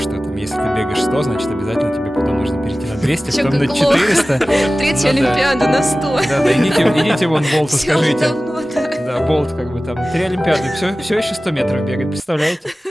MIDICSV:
0, 0, Header, 1, 2, 480
1, 0, Start_track
1, 0, Key_signature, 1, "major"
1, 0, Tempo, 798935
1, 1296, Time_signature, 6, 3, 24, 8
1, 1766, Tempo, 771208
1, 4646, Tempo, 803213
1, 5608, Key_signature, 1, "minor"
1, 7415, End_track
2, 0, Start_track
2, 0, Title_t, "Grand piano"
2, 0, Program_c, 0, 0
2, 0, Control_c, 0, 64, 127
2, 0, Note_on_c, 0, 38, 55
2, 0, Note_on_c, 0, 62, 50
2, 0, Note_on_c, 0, 67, 52
2, 0, Note_on_c, 0, 71, 49
2, 0, Note_on_c, 0, 74, 69
2, 304, Note_off_c, 0, 62, 0
2, 305, Note_off_c, 0, 67, 0
2, 307, Note_off_c, 0, 71, 0
2, 308, Note_on_c, 0, 78, 75
2, 320, Note_on_c, 0, 66, 59
2, 341, Note_off_c, 0, 74, 0
2, 352, Note_on_c, 0, 76, 64
2, 363, Note_off_c, 0, 78, 0
2, 364, Note_off_c, 0, 66, 0
2, 400, Note_on_c, 0, 78, 78
2, 405, Note_off_c, 0, 76, 0
2, 408, Note_on_c, 0, 66, 58
2, 553, Note_off_c, 0, 78, 0
2, 559, Note_off_c, 0, 66, 0
2, 562, Note_on_c, 0, 78, 77
2, 571, Note_on_c, 0, 66, 61
2, 578, Note_on_c, 0, 55, 45
2, 579, Note_on_c, 0, 59, 40
2, 582, Note_on_c, 0, 62, 49
2, 799, Note_off_c, 0, 66, 0
2, 812, Note_on_c, 0, 76, 70
2, 819, Note_off_c, 0, 78, 0
2, 826, Note_on_c, 0, 64, 58
2, 1046, Note_off_c, 0, 64, 0
2, 1049, Note_off_c, 0, 62, 0
2, 1052, Note_on_c, 0, 74, 74
2, 1058, Note_on_c, 0, 62, 59
2, 1063, Note_off_c, 0, 76, 0
2, 1271, Note_off_c, 0, 38, 0
2, 1279, Note_off_c, 0, 62, 0
2, 1295, Note_off_c, 0, 59, 0
2, 1297, Note_on_c, 0, 71, 66
2, 1298, Note_on_c, 0, 38, 61
2, 1300, Note_off_c, 0, 74, 0
2, 1304, Note_on_c, 0, 59, 45
2, 1305, Note_on_c, 0, 62, 43
2, 1309, Note_on_c, 0, 67, 46
2, 1984, Note_off_c, 0, 55, 0
2, 1999, Note_off_c, 0, 59, 0
2, 2005, Note_off_c, 0, 62, 0
2, 2008, Note_on_c, 0, 55, 47
2, 2008, Note_on_c, 0, 59, 45
2, 2014, Note_on_c, 0, 62, 53
2, 2223, Note_off_c, 0, 71, 0
2, 2228, Note_off_c, 0, 67, 0
2, 2696, Note_off_c, 0, 38, 0
2, 2699, Note_off_c, 0, 59, 0
2, 2700, Note_off_c, 0, 55, 0
2, 2703, Note_off_c, 0, 62, 0
2, 2720, Note_on_c, 0, 36, 68
2, 2724, Note_on_c, 0, 62, 57
2, 2724, Note_on_c, 0, 67, 55
2, 2728, Control_c, 0, 64, 0
2, 2731, Note_on_c, 0, 74, 83
2, 2824, Control_c, 0, 64, 127
2, 3172, Note_off_c, 0, 62, 0
2, 3172, Note_off_c, 0, 67, 0
2, 3175, Note_off_c, 0, 74, 0
2, 3202, Note_on_c, 0, 78, 88
2, 3208, Note_on_c, 0, 66, 72
2, 3426, Note_off_c, 0, 66, 0
2, 3427, Note_on_c, 0, 75, 69
2, 3427, Note_on_c, 0, 79, 96
2, 3431, Note_on_c, 0, 51, 48
2, 3432, Note_on_c, 0, 60, 44
2, 3436, Note_on_c, 0, 50, 56
2, 3436, Note_on_c, 0, 67, 68
2, 3446, Note_off_c, 0, 78, 0
2, 3889, Note_off_c, 0, 75, 0
2, 3894, Note_off_c, 0, 67, 0
2, 3902, Note_on_c, 0, 74, 83
2, 3912, Note_on_c, 0, 62, 62
2, 3929, Note_off_c, 0, 79, 0
2, 4133, Note_off_c, 0, 36, 0
2, 4133, Note_off_c, 0, 74, 0
2, 4134, Note_off_c, 0, 51, 0
2, 4134, Note_off_c, 0, 60, 0
2, 4136, Note_off_c, 0, 50, 0
2, 4138, Note_off_c, 0, 62, 0
2, 4148, Note_on_c, 0, 75, 72
2, 4150, Note_on_c, 0, 63, 50
2, 4152, Note_on_c, 0, 66, 46
2, 4153, Note_on_c, 0, 47, 64
2, 4158, Note_on_c, 0, 69, 50
2, 4167, Control_c, 0, 64, 0
2, 4285, Control_c, 0, 64, 127
2, 4873, Note_off_c, 0, 63, 0
2, 4878, Note_on_c, 0, 57, 42
2, 4878, Note_on_c, 0, 71, 73
2, 4879, Note_off_c, 0, 66, 0
2, 4882, Note_on_c, 0, 63, 51
2, 4884, Note_on_c, 0, 59, 41
2, 4888, Note_on_c, 0, 66, 48
2, 5339, Note_off_c, 0, 75, 0
2, 5343, Note_off_c, 0, 69, 0
2, 5361, Note_on_c, 0, 75, 73
2, 5379, Note_off_c, 0, 71, 0
2, 5582, Note_off_c, 0, 47, 0
2, 5583, Note_off_c, 0, 57, 0
2, 5585, Note_off_c, 0, 63, 0
2, 5586, Note_off_c, 0, 66, 0
2, 5587, Note_off_c, 0, 59, 0
2, 5602, Note_on_c, 0, 76, 67
2, 5607, Note_on_c, 0, 40, 51
2, 5612, Note_off_c, 0, 75, 0
2, 5617, Control_c, 0, 64, 0
2, 5618, Note_on_c, 0, 67, 48
2, 5621, Note_on_c, 0, 71, 48
2, 5724, Control_c, 0, 64, 127
2, 5851, Note_on_c, 0, 47, 41
2, 6079, Note_on_c, 0, 78, 73
2, 6087, Note_on_c, 0, 52, 43
2, 6102, Note_off_c, 0, 76, 0
2, 6314, Note_off_c, 0, 67, 0
2, 6315, Note_off_c, 0, 71, 0
2, 6325, Note_on_c, 0, 79, 73
2, 6330, Note_on_c, 0, 55, 46
2, 6334, Note_off_c, 0, 78, 0
2, 6341, Note_on_c, 0, 71, 55
2, 6343, Note_on_c, 0, 76, 52
2, 6785, Note_off_c, 0, 79, 0
2, 6789, Note_off_c, 0, 76, 0
2, 6790, Note_off_c, 0, 47, 0
2, 6798, Note_on_c, 0, 76, 77
2, 7024, Note_off_c, 0, 52, 0
2, 7026, Note_off_c, 0, 40, 0
2, 7027, Note_off_c, 0, 55, 0
2, 7031, Note_off_c, 0, 71, 0
2, 7039, Note_on_c, 0, 74, 68
2, 7051, Note_off_c, 0, 76, 0
2, 7052, Note_on_c, 0, 43, 54
2, 7057, Control_c, 0, 64, 0
2, 7061, Note_on_c, 0, 71, 51
2, 7062, Note_on_c, 0, 69, 56
2, 7146, Control_c, 0, 64, 127
2, 7278, Note_on_c, 0, 50, 45
2, 7415, Note_off_c, 0, 43, 0
2, 7415, Note_off_c, 0, 50, 0
2, 7415, Note_off_c, 0, 69, 0
2, 7415, Note_off_c, 0, 71, 0
2, 7415, Note_off_c, 0, 74, 0
2, 7415, End_track
0, 0, End_of_file